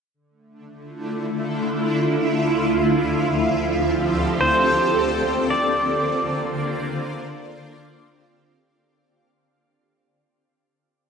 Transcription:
0.14 D3
0.29 A3
0.58 E4
0.63 F4
2.28 D2
2.63 F3
3.24 C4 G4 A4
4.41 D3 C5
4.61 A#3
5.36 F4 C5 D5
5.50 D5

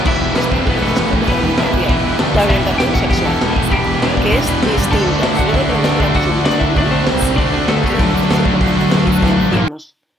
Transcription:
0.05 E1 E2 B2 E3 B3 E4 G4 B4 E5, kick, crash
0.21 E1 E2 B2 E3 B3 E4 G4 B4
0.35 E1 E2 B2 E3 B3 E4 G4 B4, snare, open hi-hat
0.50 E1 E2 B2 E3 B3 C4 E4 G4 B4 C5, kick
0.66 E1 E2 B2 E3 B3 E4 G4 B4, kick, open hi-hat
0.81 E1 E2 B2 E3 A3 B3 E4 G4 A4 B4
0.96 E1 E2 B2 E3 B3 E4 G4 B4, snare, open hi-hat
1.13 E1 E2 B2 E3 B3 E4 G4 B4, kick
1.27 E1 E2 B2 E3 B3 E4 G4 B4, kick, open hi-hat
1.43 E1 E2 B2 E3 B3 E4 G4 B4
1.57 E1 E2 B2 E3 E4 E5, snare, open hi-hat
1.62 B3 E4 G4 B4
1.73 E1 E2 B2 E3 B3 E4 G4 B4, kick
1.78 E3
1.88 E1 E2 B2 E3 B3, kick, open hi-hat
1.92 E4 G4 B4
2.03 E1 E2 B2 E3 B3 E4 G4 B4
2.07 E3
2.19 D2 D3 A3 D4 A4, snare, open hi-hat
2.35 D2 D3 A3 D4 A4, kick
2.49 E1 E2 B2 E3 B3 E4 G4 E5, kick, open hi-hat
2.65 E1 E2 B2 E3 B3 E4 G4
2.78 E1 E2 B2 E3 B3 E4 G4 G5, snare, open hi-hat
2.94 E1 E2 B2 E3 B3 E4 F#4 G4 F#5, kick
3.10 E1 E2 B2 E3 B3 E4 G4 G5, kick, open hi-hat
3.24 E1 E2 B2 E3 B3 E4 G4 A4 A5
3.28 E3
3.41 E1 E2 B2 E3 B3 E4 G4, snare, open hi-hat
3.56 E1 E2 B2 E3 B3 E4 G4, kick
3.70 E1 E2 B2 E3 B3 G4 G5, kick, open hi-hat
3.74 E4 G4
3.85 E1 E2 B2 E3 B3 E4 G4
3.89 E3
4.00 E1 E2 B2 E3 B3 D4 E4 G4, snare, open hi-hat
4.05 D5
4.17 E1 E2 B2 E3 B3 E4 G4, kick
4.32 E1 E2 B2 E3 B3 E4 G4, kick, open hi-hat
4.46 E1 E2 B2 E3 B3 E4 G4
4.62 C2 C3 G3 C4 G4, snare, open hi-hat
4.77 G1 G2 D3 G3 D4 G4 D5, kick
4.92 D2 D3 A3 D4 F#4 A4 A5, kick, crash
5.08 D2 D3 A3 D4 F#4
5.22 D2 D3 A3 D4 E4 F#4 E5, snare, open hi-hat
5.37 D2 D3 A3 D4 F#4 F#5, kick
5.53 D2 D3 A3 D4 E4 F#4 E5, kick, open hi-hat
5.69 D2 D3 A3 D4 F#4 D5
5.84 D2 D3 A3 D4 F#4, snare, open hi-hat
6.00 D2 D3 A3 D4 F#4, kick
6.14 D2 D3 A3 D4 F#4 F#5, kick, open hi-hat
6.30 D2 D3 A3 D4 F#4
6.44 D2 D3 A3 D4 F#4 D5, snare, open hi-hat
6.59 D2 D3 A3 D4 E4 F#4 E5, kick
6.76 D2 D3 A3 D4 F#4 D5, kick, open hi-hat
6.91 D2 D3 A3 C4 D4 F#4 C5
7.07 C2 C3 G3 C4 G4, snare, open hi-hat
7.22 C2 C3 G3 C4 G4, kick
7.36 D2 D3 A3 D4 F#4 D5, kick, open hi-hat
7.53 D2 D3 A3 D4 F#4
7.68 D2 D3 A3 D4 F#4 A4, snare, open hi-hat
7.83 D2 D3 A3 B3 D4 F#4 B4, kick
7.90 G3 G4
7.98 D2 D3 F#3 A3 D4 F#4, kick, open hi-hat
8.14 D2 D3 A3 D4 F#4
8.28 D2 D3 A3 D4 F#4, snare, open hi-hat
8.45 D2 D3 A3 D4 F#4, kick
8.60 D2 D3 A3 D4 F#4, kick, open hi-hat
8.76 D2 D3 A3 D4 F#4
8.91 D2 D3 A3 D4 F#4, snare, open hi-hat
9.07 D2 D3 A3 D4 F#4, kick
9.22 D2 D3 A3 D4 F#4, kick, snare
9.38 A1 D3 A3 D4 F#4
9.52 A#1 A#2 F3 A#3 F4, mid tom

